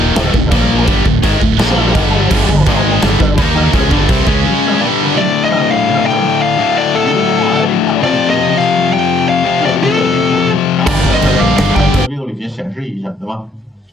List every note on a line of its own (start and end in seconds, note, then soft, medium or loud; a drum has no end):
0.00 0.14 D#1 loud
0.00 0.15 D#2 medium
0.00 0.16 A#2 medium
0.00 0.16 D#3 loud
0.16 0.33 D1 loud
0.16 0.33 D2 medium
0.16 0.33 A2 loud
0.16 0.34 D3 loud
0.16 snare loud
0.16 china medium
0.34 0.51 D1 medium
0.34 0.48 D2 medium
0.34 0.49 A2 medium
0.34 kick loud
0.51 0.85 A#1 loud
0.51 0.86 A#2 medium
0.51 0.87 F3 loud
0.51 0.87 A#3 loud
0.51 kick loud
0.51 china medium
0.87 1.04 G1 medium
0.87 1.05 G2 loud
0.87 1.05 D3 loud
0.87 1.05 G3 loud
0.87 kick loud
0.87 china medium
1.05 1.22 D1 medium
1.05 1.20 D2 medium
1.05 1.20 A2 medium
1.05 kick medium
1.22 1.40 G#1 loud
1.22 1.40 G#2 medium
1.22 1.40 D#3 loud
1.22 1.41 G#3 loud
1.22 kick loud
1.22 china medium
1.40 1.58 D1 medium
1.40 1.55 D2 medium
1.40 1.55 A2 medium
1.40 kick medium
1.58 1.92 A#1 loud
1.58 1.94 A#2 loud
1.58 1.94 F3 medium
1.58 1.94 A#3 loud
1.58 snare loud
1.58 china medium
1.94 2.28 G1 medium
1.94 2.29 G2 loud
1.94 2.30 D3 loud
1.94 2.30 G3 loud
1.94 kick loud
1.94 china medium
2.30 2.47 G1 medium
2.30 2.47 G2 loud
2.30 2.47 D3 loud
2.30 2.48 G3 loud
2.30 kick loud
2.30 china medium
2.30 crash loud
2.48 2.65 G1 medium
2.48 2.62 G2 medium
2.48 2.63 D3 medium
2.48 kick medium
2.66 2.99 G#1 loud
2.66 3.01 G#2 loud
2.66 3.02 D#3 medium
2.66 3.02 G#3 loud
2.66 kick loud
2.66 china medium
3.02 3.19 G1 medium
3.02 3.19 G2 medium
3.02 3.19 D3 loud
3.02 3.20 G3 loud
3.02 snare loud
3.02 china medium
3.20 3.37 G1 medium
3.20 3.34 G2 medium
3.20 3.37 D3 medium
3.20 kick loud
3.37 3.71 D#2 medium
3.37 3.72 D#3 loud
3.37 3.73 A#3 loud
3.37 3.73 D#4 loud
3.37 kick loud
3.37 china medium
3.73 3.90 C#2 loud
3.73 3.90 C#3 loud
3.73 3.91 G#3 loud
3.73 3.91 C#4 loud
3.73 kick loud
3.73 china medium
3.91 4.08 G1 loud
3.91 4.08 G2 loud
3.91 4.09 D3 loud
3.91 4.09 G3 loud
3.91 kick loud
4.09 4.26 C2 loud
4.09 4.26 C3 loud
4.09 4.26 G3 medium
4.09 4.27 C4 loud
4.09 kick loud
4.09 china medium
4.27 4.43 C#2 medium
4.27 4.80 C#3 loud
4.27 4.80 G#3 loud
4.27 4.80 C#4 loud
4.27 kick loud
4.80 5.14 G2 medium
4.80 5.16 D3 loud
4.80 5.16 G3 loud
5.15 6.57 D2 loud
5.15 6.58 A2 loud
5.15 6.59 D3 loud
5.15 5.44 D5 loud
5.44 5.71 D#5 medium
5.71 6.06 F5 loud
6.06 6.39 G5 loud
6.42 6.75 F5 medium
6.58 8.00 D2 medium
6.58 8.01 A2 loud
6.58 8.01 D3 loud
6.78 6.94 D5 loud
6.95 7.62 A4 medium
8.01 9.42 F2 medium
8.01 9.44 C3 loud
8.01 9.44 F3 loud
8.01 8.30 D5 loud
8.30 8.57 D#5 loud
8.58 8.93 F5 loud
8.93 9.25 G5 loud
9.29 9.61 F5 medium
9.44 10.86 F2 loud
9.44 10.87 C3 loud
9.44 10.87 F3 loud
9.65 9.70 D5 loud
9.83 10.49 A4 medium
10.86 11.10 G1 loud
10.86 12.07 G2 loud
10.86 12.07 D3 loud
10.86 12.07 G3 loud
10.86 12.07 A#3 medium
10.86 12.07 D4 loud
10.86 12.07 G4 loud
10.86 11.12 A#4 medium
10.86 11.12 D5 loud
10.86 kick loud
10.86 china medium
10.86 crash loud
11.05 kick medium
11.13 11.38 C5 medium
11.13 11.42 D#5 loud
11.22 11.34 G1 medium
11.22 china medium
11.39 11.52 A#1 loud
11.39 11.55 D5 medium
11.39 11.56 F5 loud
11.56 11.70 G1 loud
11.56 12.07 G2 medium
11.56 12.07 D3 medium
11.56 11.73 D5 loud
11.56 11.74 F5 loud
11.56 snare loud
11.56 china medium
11.60 12.07 G3 medium
11.75 11.88 G1 medium
11.75 12.07 D5 loud
11.75 12.07 G5 loud
11.75 kick loud
11.94 12.05 G1 medium
11.94 kick loud
11.94 china medium